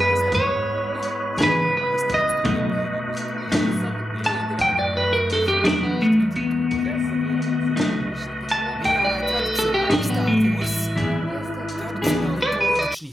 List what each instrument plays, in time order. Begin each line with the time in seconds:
Already playing: upright bass F#2, tonewheel organ G#3 B3 E4 B4
0.00 clean electric guitar B4
0.32 upright bass G#2, clean electric guitar C#5, kick, closed hi-hat
1.03 closed hi-hat
1.37 upright bass C#3, clean electric guitar E3 B3 D4 G#4, snare, closed hi-hat
1.43 clean electric guitar B4
1.77 clean electric guitar B4
2.10 kick, closed hi-hat
2.14 clean electric guitar D#5
2.44 clean electric guitar B2 F#3 A3 D#4, upright bass B2, tonewheel organ A3 D#4 F#4 B4, kick, closed hi-hat
3.17 closed hi-hat
3.52 upright bass A2, clean electric guitar B2 F#3 A3 D#4, snare, closed hi-hat
4.24 clean electric guitar A5, snare, closed hi-hat
4.59 upright bass F#2, clean electric guitar G5, kick, closed hi-hat
4.79 clean electric guitar D5
4.97 clean electric guitar B4
5.13 clean electric guitar A#4
5.30 clean electric guitar A4, snare, closed hi-hat
5.48 clean electric guitar G4
5.64 upright bass E2, clean electric guitar B2 F#3 A3 D4 D#4, snare, closed hi-hat
5.83 clean electric guitar B3
6.02 clean electric guitar A3
6.20 clean electric guitar G3
6.36 clean electric guitar B3, kick, closed hi-hat
6.71 upright bass D#2, tonewheel organ A3 F#4 B4 D#5, kick, closed hi-hat
7.42 closed hi-hat
7.76 upright bass C#2, clean electric guitar B2 F#3 A3 D#4, snare, closed hi-hat
8.49 clean electric guitar A5, closed hi-hat
8.84 upright bass B1, clean electric guitar G5, kick, closed hi-hat
9.04 clean electric guitar D5
9.22 clean electric guitar B4
9.39 clean electric guitar A4
9.55 clean electric guitar A4, closed hi-hat
9.74 clean electric guitar G4
9.90 upright bass A1, clean electric guitar B2 F#3 A3 D4 D#4, snare, closed hi-hat
10.10 clean electric guitar B3
10.27 clean electric guitar A3
10.44 clean electric guitar G3
10.61 clean electric guitar E4, kick, closed hi-hat
10.96 upright bass G#1, clean electric guitar E3 B3 D4 G#4, tonewheel organ G#3 D4 E4 B4, kick, closed hi-hat
11.69 closed hi-hat
12.02 upright bass C#2, clean electric guitar E3 B3 D4 G#4, closed hi-hat
12.07 snare
12.42 clean electric guitar D5
12.61 clean electric guitar B4
12.75 clean electric guitar D5, closed hi-hat